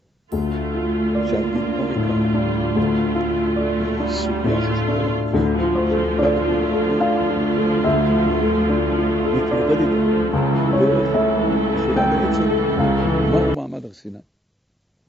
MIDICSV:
0, 0, Header, 1, 5, 480
1, 0, Start_track
1, 0, Key_signature, -1, "minor"
1, 0, Tempo, 834492
1, 186, Time_signature, 3, 2, 24, 8
1, 664, Tempo, 807537
1, 2104, Tempo, 882353
1, 3064, Tempo, 836820
1, 4984, Tempo, 817439
1, 7835, End_track
2, 0, Start_track
2, 0, Title_t, "Felt piano"
2, 0, Program_c, 0, 0
2, 184, Note_on_c, 0, 38, 29
2, 281, Control_c, 0, 64, 127
2, 428, Note_on_c, 0, 65, 24
2, 660, Note_on_c, 0, 74, 26
2, 809, Note_off_c, 0, 65, 0
2, 900, Note_on_c, 0, 62, 24
2, 1046, Note_off_c, 0, 74, 0
2, 1140, Note_on_c, 0, 45, 28
2, 1285, Note_off_c, 0, 62, 0
2, 1369, Note_on_c, 0, 62, 27
2, 1522, Note_off_c, 0, 45, 0
2, 1594, Note_off_c, 0, 38, 0
2, 1612, Note_on_c, 0, 38, 37
2, 1630, Control_c, 0, 64, 0
2, 1715, Control_c, 0, 64, 127
2, 1756, Note_off_c, 0, 62, 0
2, 1851, Note_on_c, 0, 65, 35
2, 2095, Note_on_c, 0, 74, 35
2, 2238, Note_off_c, 0, 65, 0
2, 2332, Note_on_c, 0, 62, 33
2, 2475, Note_off_c, 0, 74, 0
2, 2574, Note_on_c, 0, 45, 35
2, 2721, Note_off_c, 0, 62, 0
2, 2813, Note_on_c, 0, 62, 30
2, 2969, Note_off_c, 0, 45, 0
2, 3039, Note_off_c, 0, 38, 0
2, 3056, Note_on_c, 0, 38, 36
2, 3060, Note_off_c, 0, 62, 0
2, 3074, Control_c, 0, 64, 0
2, 3189, Control_c, 0, 64, 127
2, 3224, Note_on_c, 0, 65, 28
2, 3301, Note_on_c, 0, 72, 45
2, 3386, Note_on_c, 0, 69, 32
2, 3483, Note_off_c, 0, 65, 0
2, 3527, Note_off_c, 0, 72, 0
2, 3547, Note_on_c, 0, 74, 40
2, 3548, Note_on_c, 0, 62, 28
2, 3642, Note_off_c, 0, 69, 0
2, 3705, Note_on_c, 0, 65, 32
2, 3800, Note_off_c, 0, 62, 0
2, 3861, Note_on_c, 0, 69, 30
2, 3958, Note_off_c, 0, 65, 0
2, 3998, Note_off_c, 0, 74, 0
2, 4017, Note_on_c, 0, 77, 56
2, 4018, Note_on_c, 0, 62, 29
2, 4116, Note_off_c, 0, 69, 0
2, 4181, Note_on_c, 0, 65, 31
2, 4275, Note_off_c, 0, 62, 0
2, 4342, Note_on_c, 0, 69, 30
2, 4436, Note_off_c, 0, 65, 0
2, 4473, Note_off_c, 0, 38, 0
2, 4475, Note_off_c, 0, 77, 0
2, 4497, Note_on_c, 0, 76, 51
2, 4503, Note_on_c, 0, 38, 40
2, 4510, Control_c, 0, 64, 0
2, 4598, Note_off_c, 0, 69, 0
2, 4599, Control_c, 0, 64, 127
2, 4667, Note_on_c, 0, 65, 31
2, 4826, Note_on_c, 0, 69, 29
2, 4923, Note_off_c, 0, 65, 0
2, 4986, Note_on_c, 0, 62, 26
2, 5084, Note_off_c, 0, 69, 0
2, 5149, Note_on_c, 0, 65, 28
2, 5245, Note_off_c, 0, 62, 0
2, 5313, Note_on_c, 0, 69, 29
2, 5404, Note_off_c, 0, 65, 0
2, 5441, Note_off_c, 0, 76, 0
2, 5466, Note_on_c, 0, 74, 48
2, 5474, Note_on_c, 0, 62, 29
2, 5563, Note_off_c, 0, 69, 0
2, 5631, Note_on_c, 0, 65, 30
2, 5722, Note_off_c, 0, 62, 0
2, 5784, Note_on_c, 0, 69, 32
2, 5881, Note_off_c, 0, 65, 0
2, 5918, Note_off_c, 0, 74, 0
2, 5919, Note_off_c, 0, 38, 0
2, 5943, Note_off_c, 0, 69, 0
2, 5947, Note_on_c, 0, 37, 42
2, 5951, Control_c, 0, 64, 0
2, 6062, Control_c, 0, 64, 127
2, 6107, Note_on_c, 0, 64, 33
2, 6182, Note_on_c, 0, 73, 42
2, 6264, Note_on_c, 0, 69, 32
2, 6363, Note_off_c, 0, 64, 0
2, 6407, Note_off_c, 0, 73, 0
2, 6424, Note_on_c, 0, 76, 55
2, 6426, Note_on_c, 0, 57, 30
2, 6520, Note_off_c, 0, 69, 0
2, 6580, Note_on_c, 0, 64, 29
2, 6680, Note_off_c, 0, 57, 0
2, 6746, Note_on_c, 0, 69, 31
2, 6838, Note_off_c, 0, 64, 0
2, 6880, Note_off_c, 0, 76, 0
2, 6906, Note_on_c, 0, 57, 34
2, 6907, Note_on_c, 0, 79, 63
2, 7002, Note_off_c, 0, 69, 0
2, 7062, Note_on_c, 0, 64, 31
2, 7164, Note_off_c, 0, 57, 0
2, 7220, Note_on_c, 0, 69, 33
2, 7323, Note_off_c, 0, 64, 0
2, 7368, Note_off_c, 0, 79, 0
2, 7369, Note_off_c, 0, 37, 0
2, 7381, Note_on_c, 0, 37, 41
2, 7390, Note_on_c, 0, 77, 49
2, 7400, Control_c, 0, 64, 0
2, 7478, Control_c, 0, 64, 127
2, 7482, Note_off_c, 0, 69, 0
2, 7546, Note_on_c, 0, 52, 33
2, 7705, Note_on_c, 0, 69, 33
2, 7799, Note_off_c, 0, 52, 0
2, 7835, Note_off_c, 0, 37, 0
2, 7835, Note_off_c, 0, 69, 0
2, 7835, Note_off_c, 0, 77, 0
2, 7835, End_track
3, 0, Start_track
3, 0, Title_t, "Viola section"
3, 0, Program_c, 1, 48
3, 186, Note_on_c, 1, 57, 33
3, 187, Note_on_c, 1, 65, 32
3, 640, Note_off_c, 1, 57, 0
3, 659, Note_on_c, 1, 58, 30
3, 1135, Note_on_c, 1, 57, 34
3, 1142, Note_off_c, 1, 58, 0
3, 1377, Note_off_c, 1, 57, 0
3, 1377, Note_on_c, 1, 55, 39
3, 1611, Note_on_c, 1, 57, 40
3, 1617, Note_off_c, 1, 55, 0
3, 2088, Note_off_c, 1, 57, 0
3, 2095, Note_on_c, 1, 57, 48
3, 2327, Note_off_c, 1, 57, 0
3, 2333, Note_on_c, 1, 55, 50
3, 2555, Note_off_c, 1, 65, 0
3, 2571, Note_on_c, 1, 57, 48
3, 2573, Note_on_c, 1, 65, 49
3, 2574, Note_off_c, 1, 55, 0
3, 2942, Note_off_c, 1, 65, 0
3, 2948, Note_off_c, 1, 57, 0
3, 3058, Note_on_c, 1, 50, 36
3, 3060, Note_on_c, 1, 65, 38
3, 3175, Note_off_c, 1, 50, 0
3, 3180, Note_on_c, 1, 53, 35
3, 3300, Note_on_c, 1, 57, 33
3, 3305, Note_off_c, 1, 53, 0
3, 3420, Note_on_c, 1, 53, 33
3, 3425, Note_off_c, 1, 57, 0
3, 3539, Note_on_c, 1, 50, 35
3, 3544, Note_off_c, 1, 53, 0
3, 3661, Note_on_c, 1, 53, 37
3, 3662, Note_off_c, 1, 50, 0
3, 3777, Note_on_c, 1, 57, 37
3, 3782, Note_off_c, 1, 53, 0
3, 3895, Note_on_c, 1, 53, 33
3, 3899, Note_off_c, 1, 57, 0
3, 4011, Note_on_c, 1, 50, 37
3, 4018, Note_off_c, 1, 53, 0
3, 4128, Note_on_c, 1, 53, 31
3, 4136, Note_off_c, 1, 50, 0
3, 4247, Note_on_c, 1, 57, 34
3, 4254, Note_off_c, 1, 53, 0
3, 4371, Note_on_c, 1, 53, 38
3, 4373, Note_off_c, 1, 57, 0
3, 4496, Note_off_c, 1, 53, 0
3, 4496, Note_on_c, 1, 50, 38
3, 4610, Note_off_c, 1, 50, 0
3, 4619, Note_on_c, 1, 53, 36
3, 4738, Note_on_c, 1, 57, 33
3, 4741, Note_off_c, 1, 53, 0
3, 4862, Note_off_c, 1, 57, 0
3, 4862, Note_on_c, 1, 53, 37
3, 4977, Note_on_c, 1, 50, 38
3, 4984, Note_off_c, 1, 53, 0
3, 5103, Note_off_c, 1, 50, 0
3, 5109, Note_on_c, 1, 53, 37
3, 5228, Note_on_c, 1, 57, 35
3, 5229, Note_off_c, 1, 53, 0
3, 5342, Note_on_c, 1, 53, 33
3, 5347, Note_off_c, 1, 57, 0
3, 5461, Note_on_c, 1, 50, 37
3, 5464, Note_off_c, 1, 53, 0
3, 5582, Note_off_c, 1, 50, 0
3, 5582, Note_on_c, 1, 53, 34
3, 5699, Note_on_c, 1, 57, 36
3, 5701, Note_off_c, 1, 53, 0
3, 5819, Note_off_c, 1, 57, 0
3, 5823, Note_on_c, 1, 53, 38
3, 5915, Note_off_c, 1, 65, 0
3, 5935, Note_on_c, 1, 49, 38
3, 5937, Note_on_c, 1, 69, 41
3, 5942, Note_off_c, 1, 53, 0
3, 6050, Note_off_c, 1, 49, 0
3, 6055, Note_on_c, 1, 52, 39
3, 6171, Note_on_c, 1, 57, 35
3, 6180, Note_off_c, 1, 52, 0
3, 6293, Note_on_c, 1, 52, 38
3, 6298, Note_off_c, 1, 57, 0
3, 6418, Note_on_c, 1, 49, 37
3, 6419, Note_off_c, 1, 52, 0
3, 6539, Note_on_c, 1, 52, 38
3, 6541, Note_off_c, 1, 49, 0
3, 6658, Note_on_c, 1, 57, 42
3, 6661, Note_off_c, 1, 52, 0
3, 6781, Note_off_c, 1, 57, 0
3, 6783, Note_on_c, 1, 52, 37
3, 6904, Note_off_c, 1, 52, 0
3, 6909, Note_on_c, 1, 49, 38
3, 7027, Note_off_c, 1, 49, 0
3, 7031, Note_on_c, 1, 52, 37
3, 7150, Note_off_c, 1, 52, 0
3, 7154, Note_on_c, 1, 57, 37
3, 7271, Note_on_c, 1, 52, 39
3, 7272, Note_off_c, 1, 57, 0
3, 7391, Note_off_c, 1, 52, 0
3, 7398, Note_on_c, 1, 49, 46
3, 7506, Note_off_c, 1, 49, 0
3, 7518, Note_on_c, 1, 52, 42
3, 7633, Note_off_c, 1, 52, 0
3, 7637, Note_on_c, 1, 57, 37
3, 7750, Note_off_c, 1, 57, 0
3, 7752, Note_on_c, 1, 52, 42
3, 7835, Note_off_c, 1, 52, 0
3, 7835, Note_off_c, 1, 69, 0
3, 7835, End_track
4, 0, Start_track
4, 0, Title_t, "Cello section"
4, 0, Program_c, 2, 48
4, 184, Note_on_c, 2, 38, 34
4, 2928, Note_off_c, 2, 38, 0
4, 3062, Note_on_c, 2, 38, 40
4, 5916, Note_off_c, 2, 38, 0
4, 5942, Note_on_c, 2, 37, 43
4, 7835, Note_off_c, 2, 37, 0
4, 7835, End_track
5, 0, Start_track
5, 0, Title_t, "Drums"
5, 183, Note_on_c, 9, 81, 25
5, 240, Note_off_c, 9, 81, 0
5, 7835, End_track
0, 0, End_of_file